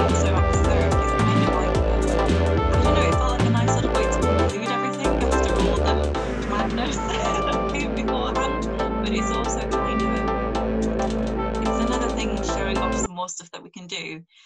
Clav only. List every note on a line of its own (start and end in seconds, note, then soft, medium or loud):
0.64 0.89 C4 medium
0.64 0.89 E4 medium
0.64 0.89 G4 medium
0.64 0.89 A4 medium
0.92 1.44 C4 medium
0.92 1.44 E4 medium
0.92 1.44 G4 medium
0.92 1.44 A4 medium
1.47 1.57 C4 medium
1.47 1.57 E4 medium
1.47 1.57 G4 medium
1.47 1.57 A4 medium
1.75 2.15 C4 medium
1.75 2.15 E4 medium
1.75 2.15 G4 medium
1.75 2.15 A4 medium
2.19 2.25 C4 medium
2.19 2.25 E4 medium
2.19 2.25 G4 medium
2.19 2.25 D5 loud
2.85 3.10 C4 medium
2.85 3.10 E4 medium
2.85 3.10 G4 medium
2.85 3.10 A4 medium
3.12 3.65 C4 medium
3.12 3.65 E4 medium
3.12 3.65 G4 medium
3.12 3.65 A4 medium
3.68 3.77 C4 medium
3.68 3.77 E4 medium
3.68 3.77 G4 medium
3.68 3.77 A4 medium
3.95 4.35 C4 medium
3.95 4.35 E4 medium
3.95 4.35 G4 medium
3.95 4.35 A4 medium
4.39 4.46 C4 loud
4.39 4.45 E4 medium
4.39 4.45 G4 medium
4.39 4.45 D5 loud
5.04 5.30 C4 medium
5.04 5.30 E4 medium
5.04 5.30 G4 medium
5.04 5.30 A4 medium
5.32 5.85 C4 medium
5.32 5.85 E4 medium
5.32 5.85 G4 medium
5.32 5.85 A4 medium
5.87 5.97 C4 medium
5.87 5.97 E4 medium
5.87 5.97 G4 medium
5.87 5.97 A4 medium
6.15 6.55 C4 medium
6.15 6.55 E4 medium
6.15 6.55 G4 medium
6.15 6.55 A4 medium
6.59 6.66 C4 medium
6.59 6.66 E4 medium
6.59 6.66 G4 medium
6.59 6.66 D5 medium
7.25 7.50 C4 medium
7.25 7.50 E4 medium
7.25 7.50 G4 medium
7.25 7.50 A4 medium
7.53 8.05 C4 medium
7.53 8.05 E4 medium
7.53 8.05 G4 medium
7.53 8.05 A4 medium
8.08 8.18 C4 medium
8.08 8.18 E4 medium
8.08 8.18 G4 medium
8.08 8.18 A4 medium
8.36 8.76 C4 medium
8.36 8.76 E4 medium
8.36 8.76 G4 medium
8.36 8.76 A4 medium
8.80 8.86 C4 medium
8.80 8.86 E4 medium
8.80 8.86 G4 medium
8.80 8.86 D5 loud
9.46 9.70 C4 medium
9.46 9.71 E4 medium
9.46 9.71 G4 medium
9.46 9.70 A4 medium
9.73 10.25 C4 medium
9.73 10.25 E4 medium
9.73 10.25 G4 medium
9.73 10.25 A4 medium
10.28 10.38 C4 medium
10.28 10.38 E4 medium
10.28 10.38 G4 medium
10.28 10.38 A4 medium
10.55 10.96 C4 medium
10.55 10.96 E4 medium
10.55 10.96 G4 medium
10.55 10.96 A4 medium
11.00 11.06 C4 medium
11.00 11.06 E4 medium
11.00 11.06 G4 medium
11.00 11.06 D5 loud
11.66 11.91 C4 medium
11.66 11.91 E4 medium
11.66 11.91 G4 medium
11.66 11.91 A4 medium
11.94 12.46 C4 medium
11.94 12.46 E4 medium
11.94 12.46 G4 medium
11.94 12.46 A4 medium
12.49 12.58 C4 medium
12.49 12.58 E4 medium
12.49 12.58 G4 medium
12.49 12.58 A4 medium
12.76 13.06 C4 medium
12.76 13.06 E4 medium
12.76 13.06 G4 medium
12.76 13.06 A4 medium